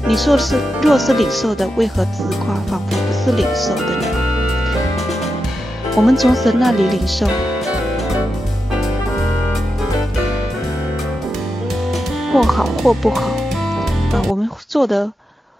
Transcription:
Already playing: C2
0.02 E3 A#3 D4 G4
0.14 C3 E3 A#3 D4, closed hi-hat
0.36 G3 D4 E4 A#4, open hi-hat
0.49 G1 C3 E3 A#3 D4 G4, open hi-hat
0.73 F3 A#3 D4 A4
0.85 C3 D3 E3 G3 A#3 C4 D4 E4 A#4, cross-stick, closed hi-hat
1.09 A#3 E4 G4 C5, open hi-hat
1.22 C#2 C#3 G3 A#3 E4, open hi-hat
1.58 C#3 G3 A#3 E4, closed hi-hat
1.82 open hi-hat
1.94 G2 C#3 G3 A#3 E4, open hi-hat
2.19 E3 G3 A#3 C#4 G4
2.31 C#3 G3 A#3 E4, cross-stick, closed hi-hat
2.55 open hi-hat
2.67 G2 G3 B3 F4 A4, open hi-hat
2.91 F3 B3 D4 G4, snare, ride
3.04 G3 B3 F4 A4
3.28 A3 D4 F4 B4, open hi-hat
3.40 D2 G3 B3 F4 A4 D5, open hi-hat
3.65 F3 A3 B3 D4 G4
3.77 G3 B3 D4 F4 A4 B4 F5, cross-stick, closed hi-hat
4.00 C4 F4 A4 E5, snare, open hi-hat
4.12 B1 B2 F3 A3 D4 A4 B4 F5, open hi-hat
4.36 F3 A3 B3 D4 A4
4.49 B2 F3 A3 D4, closed hi-hat
4.72 E3 G#3 C4 D4 G4 C5, open hi-hat
4.84 E2 E3 C4 D4 G#4
4.97 snare
5.09 snare
5.21 E3 G#3 C4 D4 G4 G#4, snare
5.44 A#1, kick, crash
5.56 A1 A2 G3 C4 E4
5.83 G3 C4 E4 A4
5.92 A2 G3 C4 E4, closed hi-hat
6.16 A3 E4 G4 C5, open hi-hat
6.28 E2 A2 G3 C4 E4 A4, open hi-hat
6.33 G3 C4 E4
6.56 G3 C4 E4 B4
6.65 A2 E3 G3 A3 C4 E4 G4, cross-stick, closed hi-hat
6.69 A3 E4 C5
6.89 open hi-hat
7.00 D2 D3 F#3 C4 E4, open hi-hat
7.25 A3 E4 F#4 C5, kick, crash
7.37 D#2 D3 F#3 C4 E4
7.61 C4 A4 D5, snare, open hi-hat
7.66 F#4
7.74 A1 D3 F#3 C4 E4 B4, open hi-hat
7.78 G3 C4
7.98 E3 A3 C4 D4 E4 F#4 C5, snare
8.09 G#1 D3 F#3 C4 E4, cross-stick, closed hi-hat
8.13 C4 F#4 A4 D5
8.34 open hi-hat
8.44 G1 G3 B3, open hi-hat
8.49 F4 A4
8.70 F3 A3 B3 D4 G4
8.83 G3 B3 F4 A4, closed hi-hat
8.99 G4
9.06 E3 G#3 C4 D4 G4 A#4, open hi-hat
9.17 E1 E3 C4 D4, open hi-hat
9.21 G#4
9.55 E3 C4 D4 G#4, cross-stick, closed hi-hat
9.78 D3 G3 C4 G#4, open hi-hat
9.89 G1 F3 G3 B3 D4 F4 A4, open hi-hat
9.94 A4
10.14 F3 A3 B3 D4 F4 G4 B4, kick, crash
10.28 G3 B3 F4 A4
10.50 A2 E3 F#4, open hi-hat
10.54 A3 C4
10.62 D2 D3 F#3 C4 E4, open hi-hat
10.99 D3 F#3 C4 E4, cross-stick, closed hi-hat
11.22 F3 A3 B3 D4 G4, muted upright bass stroke, open hi-hat
11.34 G2 G3 B3 F4 A4, ride
11.60 B3
11.70 F2 G3 B3 F4 A4, hi-hat pedal, ride
11.93 snare, ride
12.06 E2 G3 B3 F4 A4, ride
12.10 D4
12.30 F3 A3 B3 D4 G4
12.42 D2 G3 B3 F4 A4, hi-hat pedal, ride
12.47 B3
12.66 E3 G3 A#3 C4 D4 E4, ride
12.78 C2 C3 E3 A#3 D4, ride
13.05 C4
13.15 A#1 C3 E3 A#3 D4, hi-hat pedal, ride
13.38 ride
13.51 G1 C3 E3 A#3 D4 E4, ride
13.76 E3 A#3 C4 D4 G4
13.87 E1 C3 E3 A#3 D4, hi-hat pedal, ride
14.11 A#3, ride
14.23 G1 G3 B3 F4 A4, ride

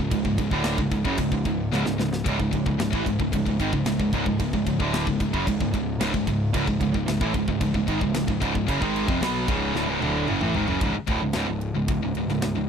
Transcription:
0.00 C#1 C#2 G#2
0.11 C#1 C#2 G#2, kick, crash
0.25 C#1 C#2 G#2, kick
0.38 C#1 C#2 G#2, kick, crash
0.51 D1 D2 A2 D3, kick
0.64 snare, crash
0.78 C#1 C#2 G#2, kick
0.91 C#1 C#2 G#2, kick, crash
1.04 F#1 F#2 C#3, kick
1.18 C#1 C#2 G#2, kick, crash
1.31 C#1 C#2 G#2, kick
1.45 C#1 C#2 G#2, kick, crash
1.72 C#1 C#2 G#2, snare
1.85 C#1 C#2 G#2, snare
1.98 C#1 C#2 G#2, snare
2.13 snare
2.24 C#1 C#2 G#2, kick, crash
2.39 C#1 C#2 G#2, kick
2.51 C#1 C#2 G#2, kick, crash
2.65 C#1 C#2 G#2, kick
2.79 C#1 C#2 G#2, snare, crash
2.90 A1 A2 E3, kick
3.04 C#1 C#2 G#2, kick, crash
3.19 C#1 C#2 G#2, kick
3.32 C#1 C#2 G#2, kick, crash
3.45 C#1 C#2 G#2, kick
3.60 G#1 G#2 D#3, kick, crash
3.73 C#1 C#2 G#2, kick
3.86 C#1 C#2 G#2, snare, crash
4.00 C#1 C#2 G#2, kick
4.13 C#1 C#2 G#2, kick, crash
4.26 C#1 C#2 G#2, kick
4.40 C#1 C#2 G#2, kick, crash
4.53 C#1 C#2 G#2, kick
4.66 C#1 C#2 G#2, kick, crash
4.79 D1 D2 A2 D3, kick
4.94 snare, crash
5.07 C#1 C#2 G#2, kick
5.20 C#1 C#2 G#2, kick, crash
5.33 F#1 F#2 C#3, kick
5.47 C#1 C#2 G#2, kick, crash
5.60 C#1 C#2 G#2, kick
5.74 C#1 C#2 G#2, kick, crash
6.00 C#1 C#2 G#2, snare, crash
6.14 C#1 C#2 G#2, kick
6.27 C#1 C#2 G#2, kick, crash
6.54 C#1 C#2 G#2, kick, crash
6.67 C#1 C#2 G#2, kick
6.80 C#1 C#2 G#2, kick, crash
6.94 C#1 C#2 G#2, kick
7.07 C#1 C#2 G#2, snare, crash
7.21 A1 A2 E3, kick
7.34 C#1 C#2 G#2, kick, crash
7.48 C#1 C#2 G#2, kick
7.61 C#1 C#2 G#2, kick, crash
7.65 C#2
7.74 C#1 C#2 G#2, kick
7.87 G#1 G#2 D#3, kick, crash
8.01 C#1 C#2 G#2, kick
8.14 C#1 C#2 G#2, snare, crash
8.27 C#1 C#2 G#2, kick
8.40 C#1 C#2 G#2, kick, crash
8.54 C#1 C#2 G#2, kick
8.66 F#1 F#2 C#3, kick, crash
8.80 G#1 G#2 D#3 G#3, kick
8.96 crash
9.07 F1 F2 C3, kick
9.20 B1 B2 F#3 B3, snare, crash
9.47 C#1 C#2 G#2 C#3, kick, crash
9.73 D1 D2 A2, snare
9.87 C#1 C#2 G#2
10.00 D1 D2 A2 D3, high tom
10.27 F#1 F#2 C#3, mid tom
10.41 A1 A2 E3, mid tom
10.54 G#1 G#2 D#3, floor tom
10.68 F#1 F#2 C#3, floor tom
10.81 C#1 C#2 G#2, kick, ride
10.95 muted distorted electric guitar stroke, muted picked electric bass stroke
11.07 D1 D2 A2, kick, ride
11.21 C#1 C#2 G#2
11.33 C#1 C#2 G#2, snare, ride
11.47 C#1 C#2 G#2
11.61 ride
11.75 C#1 C#2 G#2
11.88 C#1 C#2 G#2, kick, ride
12.02 C#1 C#2 G#2
12.14 C#1 C#2 G#2, ride
12.28 C#1 C#2 G#2, snare
12.42 C#1 C#2 G#2, snare, ride
12.55 C#1 C#2 G#2

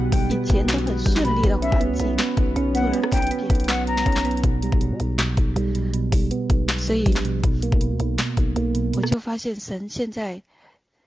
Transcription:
Already playing: B1 B2 D3 G3 B3 F#4
0.12 B1 G3 G5, kick, open hi-hat
0.31 B3, closed hi-hat
0.50 B1, kick, closed hi-hat
0.69 snare, clap, closed hi-hat
0.78 closed hi-hat
0.87 closed hi-hat
1.05 A#1 G3, kick, closed hi-hat
1.12 snare, closed hi-hat
1.16 clap, closed hi-hat
1.25 B2 B5, closed hi-hat
1.43 B1 B3 C#4, kick, closed hi-hat
1.62 C#4 E5, closed hi-hat
1.72 B1, kick
1.80 B3, closed hi-hat
1.91 D2
1.99 B1 B3, closed hi-hat
2.18 B3, snare, clap, closed hi-hat
2.37 B1, kick, closed hi-hat
2.56 B1 C#4, closed hi-hat
2.75 B3 F#5, closed hi-hat
2.93 B3, closed hi-hat
3.03 cross-stick
3.12 B1 C#4 G5, kick, closed hi-hat, open hi-hat
3.17 closed hi-hat
3.22 closed hi-hat
3.27 closed hi-hat
3.31 B3, closed hi-hat
3.50 B1 B3, kick, closed hi-hat
3.55 closed hi-hat
3.60 closed hi-hat
3.64 B3, closed hi-hat
3.69 F#5, snare, clap, closed hi-hat
3.87 A#5, closed hi-hat
3.97 snare
4.06 B1 C#4, kick, closed hi-hat
4.12 snare, closed hi-hat
4.16 clap, closed hi-hat
4.25 B3, closed hi-hat
4.31 closed hi-hat
4.37 closed hi-hat
4.44 B1 B2, kick, closed hi-hat
4.62 G3, closed hi-hat
4.72 B1, kick
4.81 B2, closed hi-hat
4.91 B2
5.00 B1 B2, closed hi-hat
5.18 B2, snare, clap, closed hi-hat
5.37 B1, kick, closed hi-hat
5.56 B1 G3, closed hi-hat
5.75 B2, closed hi-hat
5.94 B2, closed hi-hat
6.12 B1 G3, kick, open hi-hat
6.31 B3, closed hi-hat
6.50 B1, kick, closed hi-hat
6.69 snare, clap, closed hi-hat
6.79 closed hi-hat
6.87 closed hi-hat
7.06 A#1 G3, kick, closed hi-hat
7.12 snare, closed hi-hat
7.16 clap, closed hi-hat
7.24 B2, closed hi-hat
7.44 B1 B2, kick, closed hi-hat
7.62 A#3, closed hi-hat
7.72 B1, kick
7.81 B2, closed hi-hat
7.91 D2
7.99 B1 B2, closed hi-hat
8.18 B2, snare, clap, closed hi-hat
8.37 B1, kick, closed hi-hat
8.56 B1 A#3, closed hi-hat
8.74 B2, closed hi-hat
8.93 B2, closed hi-hat
9.03 cross-stick

